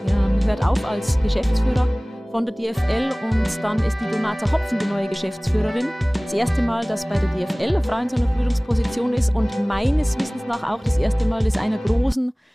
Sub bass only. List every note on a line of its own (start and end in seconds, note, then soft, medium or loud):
0.08 0.50 A1 loud
0.62 0.72 A1 medium
1.09 1.35 G1 medium
1.43 1.69 A1 loud
8.17 8.59 A1 loud
8.71 8.81 G1 loud
9.17 9.44 B1 medium
9.72 9.78 A1 soft
9.85 10.12 A1 medium
10.86 11.29 A1 loud
11.41 11.51 G1 medium
11.87 12.12 A1 medium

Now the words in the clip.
ähm, hört auf als Geschäftsführer von der DFL und dann ist die Donata Hopfen die neue Geschäftsführerin. Das erste Mal, dass bei der DFL eine Frau in so einer Führungsposition ist und meines Wissens nach auch das erste Mal, dass einer großen